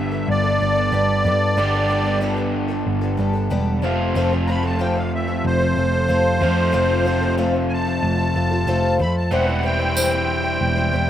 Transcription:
Already playing: G1 G2 D3 G3 B3 D4 G4 A4 E5
0.12 B3 D4 A4
0.28 G1 D5
0.43 B3 D4 A4
0.60 G1 G3 B3 D4 A4
0.75 B3 D4 A4
0.92 G1 G3 B3 D4 A4
1.24 G2 G3 B3 D4 A4
1.57 G1 G2 D3 G3 B3 D4 G4 A4
1.73 B3 D4 A4
1.89 G3 B3 D4 A4
2.04 B3 D4 A4
2.21 G3 B3 D4 A4
2.36 B3 D4 A4
2.68 B3 D4 A4
2.87 G1
3.01 B3 D4 A4
3.17 G1 G3 B3 D4 A4
3.33 B3 D4 A4
3.50 E1 G3 B3 D4 A4
3.82 F1 F2 C3 F3 A3 C4 F4 A4
4.15 F1 F3 A3 C4 F4 A4
4.32 C4 F4 A4
4.47 A3 C4 F4 A#5
4.51 A4 B5
4.63 C4 F4 A4 A5
4.79 F3 A3 C4 F4 A4 G5
4.95 C4 F4 A4 F5
5.15 E5
5.28 C4 F4 A4
5.45 F1 C5
5.60 C4 F4 A4
5.76 F1 A3 C4 F4 A4
5.92 C4 F4 A4
6.08 F1 F3 A3 C4 F4 A4
6.41 F2 C3 F3 A3 C4 F4 A4
6.72 F1 F3 A3 C4 F4 A4
7.05 A3 C4 F4 A4
7.21 C4 F4 A4
7.38 F3 A3 C4 F4 A4
7.53 C4 F4 A4
7.69 G#5
7.73 A5
7.85 C4 F4 A4
8.03 F1
8.18 C4 F4 A4
8.34 F1 A3 C4 F4 A4
8.51 C4 F4 A4
8.67 F1 F3 A3 C4 F4 A4
8.98 F2 A3 C4 F4 A4 B5
9.17 A5
9.31 E1 E3 G3 C4 E4 C5 F#5
9.47 C4 E4 C5
9.63 G3 C4 E4 C5 G5
9.79 C4 E4 C5
9.95 E3 G3 C4 E4 C5, tambourine
10.11 C4 E4 C5
10.44 C4 E4 C5
10.61 E1
10.76 C4 E4 C5
10.92 E1 G3 C4 E4 C5

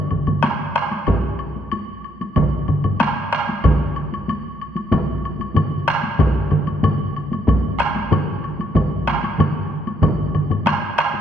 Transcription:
0.11 taiko low-mid, taiko mid, high woodblock
0.27 taiko low-mid, taiko mid, taiko high, high woodblock
0.43 taiko rim, taiko high, high woodblock
0.75 taiko rim, high woodblock
0.91 taiko high, high woodblock
1.07 taiko, taiko low-mid, taiko mid, taiko high, high woodblock
1.39 high woodblock
1.56 taiko high
1.72 taiko high, high woodblock
2.04 high woodblock
2.21 taiko high, high woodblock
2.36 taiko, taiko low-mid, taiko mid, taiko high, high woodblock
2.68 taiko low-mid, taiko mid, high woodblock
2.84 taiko low-mid, taiko mid, taiko high, high woodblock
3.00 taiko rim, taiko high, high woodblock
3.33 taiko rim, high woodblock
3.48 taiko high, high woodblock
3.64 taiko, taiko low-mid, taiko mid, taiko high, high woodblock
3.96 high woodblock
4.12 taiko high, high woodblock
4.28 taiko high, high woodblock
4.61 high woodblock
4.76 taiko high, high woodblock
4.91 taiko, taiko low-mid, taiko mid, taiko high, high woodblock
5.25 high woodblock
5.40 taiko high, high woodblock
5.55 taiko low-mid, taiko mid, taiko high, high woodblock
5.88 taiko rim, high woodblock
6.03 taiko high, high woodblock
6.19 taiko, taiko low-mid, taiko mid, taiko high, high woodblock
6.51 taiko low-mid, taiko mid, high woodblock
6.67 taiko high, high woodblock
6.83 taiko low-mid, taiko mid, taiko high, high woodblock
7.16 high woodblock
7.32 taiko high, high woodblock
7.47 taiko, taiko low-mid, taiko mid, taiko high, high woodblock
7.79 taiko rim
7.96 taiko high, high woodblock
8.11 taiko low-mid, taiko mid, taiko high, high woodblock
8.44 high woodblock
8.60 taiko high, high woodblock
8.75 taiko, taiko low-mid, taiko mid, taiko high, high woodblock
9.07 taiko rim, taiko high, high woodblock
9.24 taiko high, high woodblock
9.38 taiko low-mid, taiko mid, taiko high, high woodblock
9.87 taiko high, high woodblock
10.02 taiko, taiko low-mid, taiko mid, taiko high, high woodblock
10.34 taiko low-mid, taiko mid, high woodblock
10.50 taiko low-mid, taiko mid, taiko high, high woodblock
10.66 taiko rim, taiko high, high woodblock
10.98 taiko rim, high woodblock
11.14 taiko high

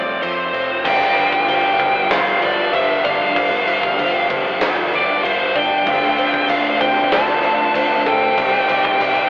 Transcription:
Already playing: C2 F2 C3 F3 A3 C4 F4 D5 E5
0.21 F2 C3 F3 A3 C4 F4 C5, ride
0.53 F1 C4, ride
0.84 G1 G2 D3 F3 G3 B3 D4 G4 G5, kick, crash
1.16 D3 F3 G3, crash
1.32 kick
1.47 G1 G2 D3 F3 G3 G5, crash
1.79 G1 D3 F3 G3, kick, crash
2.10 G1 G2 D3 F3 G3 B3 D4 F5, snare, crash
2.42 D3 F3 G3 D5, crash
2.73 G1 G2 D3 F3 G3 E5, crash
3.04 G1 D3 G3 D4 F5, kick, crash
3.35 G1 G2 D3 F3 G3 B3 D4, kick, crash
3.67 G1 D3 F3 G3, crash
3.83 kick, snare
3.99 G1 G2 D3 F3 G3, crash
4.29 G1 D3 F3 G3, kick, crash
4.61 G1 G2 D3 F3 G3 B3 D4, snare, crash
4.93 D3 F3 G3 D5, crash
5.23 G1 G2 D3 F3 G3 C5, crash
5.55 G1 D3 G3 D4 G5, kick, crash
5.86 D2 D3 F3 A3 D4 F4, kick, tambourine, crash
6.17 A3 C4 D4, tambourine, crash
6.33 kick, tambourine
6.48 D2 D3 F3 A3 D4 F5, tambourine, crash
6.80 D2 A3 C4 D4 G5, kick, tambourine, crash
6.95 tambourine
7.11 D2 D3 F3 A3 D4 A5, snare, crash
7.43 F3 A3 D4, tambourine, crash
7.74 D2 D3 A3 C4 D4 A5, tambourine, crash
8.05 D2 A3 D4 A4 G5, kick, crash
8.22 tambourine
8.36 C2 C3 D#3 G3 C4 D#4, kick, tambourine, crash
8.40 G4
8.54 tambourine
8.68 C2 G3 C4, tambourine, crash
8.85 kick, tambourine
8.99 C2 C3 G3 C4, tambourine, crash
9.16 tambourine

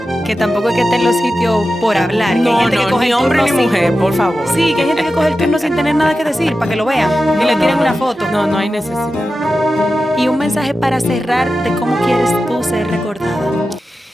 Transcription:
0.04 F2 C3 G5
0.20 D3 F5
0.37 C3 C4 F4 A4 D#5
0.68 A#1 F3 A#5
1.00 D4 F4 A#4
1.31 F2 F3 A#5
1.64 D4 F4 A#4
1.93 C2 E3 G5
2.11 F3 A5
2.26 E3 C4 E4 G4 G5
2.57 C2 A#2 D5
2.71 A2 C5
2.87 G2 C4 E4 G4 A#4
3.16 F2 C3 F5
3.32 C3 D#5
3.48 A#2 C4 F4 A4 D5
3.79 C2 A2 C5
3.95 D#2 G4
4.10 F2 C4 F4 A4
4.41 A#1 A#4
4.45 F2
4.75 D4 F4 A#4
5.07 F2
5.39 D4 F4 A#4
5.69 D#2 F4
5.87 D#4
6.01 A#3 D#4 G4
6.20 G#3
6.33 A#1 A#3
6.65 A#3 C4 D#4 G4
6.84 D4
6.95 D#2 D#4
7.27 A#3 D#4 G4
7.56 D#2
7.89 A#3 D#4 G4
8.18 G#1 F4
8.34 D#4
8.50 G#3 C4 D#4
8.62 G#3
8.80 D#2 A#3
9.12 G#3 C4 D#4
9.27 D4
9.40 G#1 C3 D#4
9.76 G1 G#3 C4 D#4
10.07 G#1
10.39 A#1 G#3 C4 D#4
10.70 A#1
11.04 F3 A#3 D4
11.27 D#3 G4
11.33 F2 D3 F4
11.66 F3 A#3 D4
11.81 D#3 G4
11.95 A#1 F3 G#4
12.27 F3 A#3 D4
12.44 C3 D#4
12.58 F2 D3 F4
12.90 F3 A#3 D4
13.19 D#2 A#2 F4
13.33 D#4
13.37 C3
13.52 G3 A#3 D#4
13.66 F2 G#3

